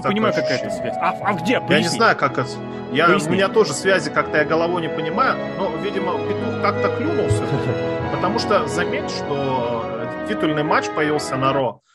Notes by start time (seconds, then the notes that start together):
0.23 C#2 C#3 B3 C#4 C#5 D#5
0.55 B1 B2 B3 C#4 C#5 E5
0.89 A1 A2 A3 C#4 C#5 F#5
1.22 B1 B2 G#3 E4 B4 G#5
1.58 E4
1.73 F#4
1.89 B1 B2 F#3 G#4 B4
2.06 A4
2.22 E1 E2 G#3 B3 E4 E5 G#5
2.38 G#3 G#4 G#5 B5
2.54 B3 F#4 E5 G#5
2.71 G#3 G#5 B5
2.86 G#3 B3 E4 G#4 E5 G#5
3.03 G#3 B4 G#5 B5
3.19 F#1 F#2 A3 B3 D#4 A4 D#5 A5
3.34 B3 C#5 F#5 B5
3.51 A3 B3 D#4 B4 D#5 A5
3.66 B3 C#5 F#5 B5
3.84 A3 B4 D#5 A5
3.98 B3 A4
4.02 F#5 B5
4.17 E1 E2 G#3 B3 E4 G#4 E5 G#5
4.34 B3 G#5 B5
4.47 G#3 A4 G#5
4.51 E5
4.66 B3 G#5 B5
4.80 G#3 B3 E4 B4 E5 G#5
4.97 B3 G#5 B5
5.13 C#2 G#3 C#4 E4 C#5 G#5 E6
5.30 E4 D#5 E5 C#6
5.45 G#3 C#4 E4 E5 G#5 E6
5.61 E4 E5 C#6
5.77 A3 C#4 G#5 E6
5.93 E4 B4 E5 C#6
6.09 G#1 G#2 B3 D#4 G#4 G#5 D#6
6.25 D#4 D#5 B5
6.41 B3 A#4 G#5 D#6
6.56 D#4 D#5 B5
6.71 B3 D#4 B4 G#5 D#6
6.88 D#4 A#4 D#5 B5
7.02 E1 E2 B3 E4 G#4 G#5 E6
7.21 E4 E5 B5
7.36 G#4 A#4 G#5 E6
7.53 E4 E5 B5
7.66 B3 E4 G#4 B4 G#5
7.70 E6
7.85 E4 E5 B5
7.99 F#1 F#2 A#3 C#4 E4 F#5 A#5
8.31 A#1 A#2 A#3 C#4 F#4 A#5
8.35 F#5
8.64 B1 B2 B3 D#4 G#4 F#5 B5
8.97 F#1 F#2 A#3 C#4 F#4 F#5 A#5
9.30 D#6
9.47 C#6
9.64 B5
9.81 C#4 C#5 A#5
9.97 D#2 D#4 D#5
10.31 B4
10.65 G#2 G#4 G#5
10.99 F#2 F#4 B4 F#5
11.15 E2 E4 E5
11.31 D#2 D#4 D#5
11.47 E2 E4 E5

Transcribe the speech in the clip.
понимаю, какая это связь. А, а где? Поясни. Я не знаю, как это... Я, у меня тоже связи как-то я головой не понимаю, но, видимо, петух как-то клюнул все-таки. Потому что заметь, что э, титульный матч появился на Ро